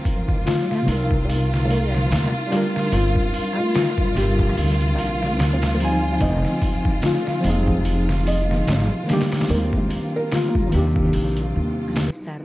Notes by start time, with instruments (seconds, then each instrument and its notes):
Already playing: nylon-string guitar C4, violin section F4, felt piano A#4
0.05 kick, open hi-hat
0.28 kick
0.46 nylon-string guitar F4, snare, open hi-hat
0.71 snare
0.82 tine electric piano C3 G3
0.87 upright bass C2, nylon-string guitar C3, tine electric piano D#4, open hi-hat
0.92 tine electric piano A#4
1.11 kick
1.29 open hi-hat
1.54 snare
1.70 felt piano A#4, open hi-hat
1.95 snare
2.10 upright bass D#2, snare, open hi-hat
2.47 tine electric piano G3 D4
2.52 nylon-string guitar G3, tine electric piano F4, snare, open hi-hat
2.57 tine electric piano A#4
2.76 snare
2.92 upright bass G1, nylon-string guitar C4, felt piano F4, open hi-hat
3.16 kick
3.34 open hi-hat
3.58 felt piano F4
3.75 nylon-string guitar F4, snare, open hi-hat
3.98 kick
4.12 upright bass G1, tine electric piano G3 D4
4.16 nylon-string guitar C3, tine electric piano F4, felt piano G4, open hi-hat
4.21 tine electric piano A#4
4.39 kick
4.57 upright bass D2, open hi-hat
4.81 closed hi-hat
4.98 upright bass A#1, open hi-hat
5.23 snare
5.39 upright bass D2, snare, open hi-hat
5.62 snare, open hi-hat
5.75 tine electric piano F3 C4
5.80 nylon-string guitar G3, tine electric piano D#4, open hi-hat
5.85 tine electric piano G#5
6.20 upright bass F1, nylon-string guitar C4, felt piano D#5, kick, open hi-hat
6.45 snare
6.61 kick, open hi-hat
6.85 kick
7.02 nylon-string guitar F4, snare, open hi-hat
7.27 snare
7.41 tine electric piano F3 C4, open hi-hat
7.45 upright bass F1, nylon-string guitar C3, tine electric piano D#4
7.50 tine electric piano G#4
7.67 kick
7.85 open hi-hat
8.09 snare
8.27 felt piano D#5, open hi-hat
8.51 snare
8.67 upright bass G#1, snare, open hi-hat
9.04 tine electric piano D#3 A#3
9.09 nylon-string guitar G3, tine electric piano D4, snare, open hi-hat
9.13 tine electric piano G4
9.21 snare, open hi-hat
9.32 snare, open hi-hat
9.40 snare, open hi-hat
9.49 upright bass D#2, nylon-string guitar C4, felt piano A#4, open hi-hat
9.73 kick
9.90 open hi-hat
10.16 felt piano A#4
10.31 nylon-string guitar F4, snare, open hi-hat
10.55 kick
10.69 tine electric piano D#3 A#3, open hi-hat
10.74 upright bass D#2, nylon-string guitar C3, tine electric piano D4, felt piano G4
10.79 tine electric piano G4
10.96 kick
11.13 upright bass A#1, open hi-hat
11.37 closed hi-hat
11.56 upright bass D#2
11.96 snare, open hi-hat